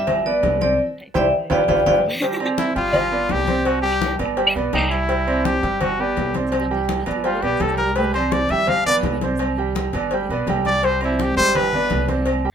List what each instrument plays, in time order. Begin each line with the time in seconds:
Already playing: upright bass G1, grand piano G3 G4 G5, vibraphone E5
0.07 cowbell, high conga, low conga, low agogo
0.26 grand piano B3 B4 D5, vibraphone D5, high conga
0.43 upright bass C2, cowbell, high conga, low timbale, low agogo
0.61 grand piano C4 C5 D5, vibraphone D5, cowbell, high conga, low agogo
1.14 upright bass C2, grand piano E4 G4 C5, vibraphone D5 E5 G5, cowbell, low conga, high timbale
1.50 upright bass G1, grand piano F4 G4 B4, vibraphone D5 F5 G5, cowbell, low conga, high timbale
1.68 upright bass G1, grand piano F4 G4 B4, vibraphone D5 F5 G5, cowbell, low conga, high timbale
1.86 upright bass G1, grand piano F4 G4 B4, vibraphone D5 F5 G5, cowbell, low conga, high timbale
2.22 grand piano G3 G4 G5, cowbell, high conga, low agogo
2.40 grand piano C4 C5 D5, high conga, low agogo
2.58 trumpet E4, cowbell, high conga, low timbale
2.75 upright bass G1, grand piano G3 G4 G5, trumpet F4, cowbell, high conga
2.93 cowbell, high conga, low conga, low agogo
3.11 grand piano B3 B4 D5, high conga
3.29 upright bass C2, trumpet G4, cowbell, high conga, low timbale, low agogo
3.47 grand piano C4 C5 D5, cowbell, high conga, low agogo
3.65 trumpet F#4, cowbell, high conga, low agogo
3.82 grand piano G3 G4 G5, trumpet G4, high conga
4.01 cowbell, high conga, low timbale, low agogo
4.19 upright bass G1, grand piano B3 B4 D5, cowbell, high conga, low agogo
4.37 grand piano G3 G4 G5, cowbell, high conga
4.55 upright bass B1, grand piano B3 B4 D5, high conga, low agogo
4.73 upright bass C2, grand piano G3 G4 G5, trumpet D#4, cowbell, high conga, low timbale, low agogo
4.90 trumpet E4, cowbell
5.08 grand piano G3 G4 G5, cowbell, high conga, low agogo
5.27 grand piano C4 C5 D5, high conga, low agogo
5.45 trumpet G4, cowbell, high conga, low timbale
5.62 upright bass G1, grand piano G3 G4 G5, cowbell, high conga
5.81 trumpet F#4, cowbell, high conga, low conga, low agogo
5.99 grand piano B3 B4 D5, trumpet G4, high conga
6.16 upright bass C2, cowbell, high conga, low timbale, low agogo
6.34 grand piano C4 C5 D5, cowbell, high conga, low agogo
6.52 cowbell, high conga, low agogo
6.71 grand piano G3 G4 G5, high conga
6.89 cowbell, high conga, low timbale, low agogo
7.06 upright bass G1, grand piano B3 B4 D5, cowbell, high conga, low agogo
7.24 grand piano G3 G4 G5, trumpet F4, cowbell, high conga
7.42 upright bass B1, grand piano B3 B4 D5, trumpet G4, high conga, low agogo
7.60 upright bass C2, grand piano G3 G4 G5, trumpet A4, cowbell, high conga, low timbale, low agogo
7.77 trumpet A#4, cowbell
7.96 grand piano G3 G4 G5, trumpet B4, cowbell, high conga, low agogo
8.14 grand piano C4 C5 D5, trumpet C5, high conga, low agogo
8.31 trumpet D5, cowbell, high conga, low timbale
8.49 upright bass G1, grand piano G3 G4 G5, trumpet E5, cowbell, high conga
8.67 trumpet F5, cowbell, high conga, low conga, low agogo
8.86 grand piano B3 B4 D5, trumpet D5, high conga, low conga
9.03 upright bass C2, cowbell, high conga, low timbale, low agogo
9.21 grand piano C4 C5 D5, cowbell, high conga, low agogo
9.39 cowbell, high conga, low agogo
9.58 grand piano G3 G4 G5, high conga
9.75 cowbell, high conga, low timbale, low agogo
9.93 upright bass G1, grand piano B3 B4 D5, cowbell, high conga, low agogo
10.11 grand piano G3 G4 G5, cowbell, high conga
10.29 upright bass B1, grand piano B3 B4 D5, high conga, low agogo
10.47 upright bass C2, grand piano G3 G4 G5, cowbell, high conga, low timbale, low agogo
10.65 trumpet D5, cowbell, high conga
10.83 grand piano G3 G4 G5, trumpet C5, cowbell, high conga, low agogo
11.01 grand piano C4 C5 D5, trumpet E4, high conga, low agogo
11.19 trumpet G4, cowbell, high conga, low timbale
11.37 upright bass G1, grand piano G3 G4 G5, trumpet C5, cowbell, high conga
11.55 trumpet B4, cowbell, high conga, low conga, low agogo
11.73 grand piano B3 B4 D5, high conga, low conga
11.90 upright bass C2, cowbell, high conga, low timbale, low agogo
12.08 grand piano C4 C5 D5, cowbell, high conga, low agogo
12.26 cowbell, high conga, low agogo
12.45 grand piano G3 G4 G5, high conga